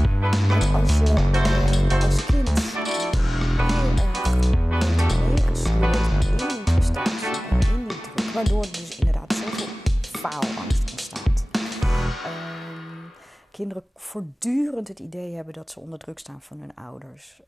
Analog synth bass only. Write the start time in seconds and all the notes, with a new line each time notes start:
0.05 G2
0.61 G1
0.89 D2
1.17 F#1
1.63 F#1
1.91 F#1
2.47 D2
3.13 E1
3.59 E1
4.25 B1
4.53 E2
5.10 E1
5.37 E1
5.66 A1
6.11 G1
6.67 E2
7.51 B1
11.82 E1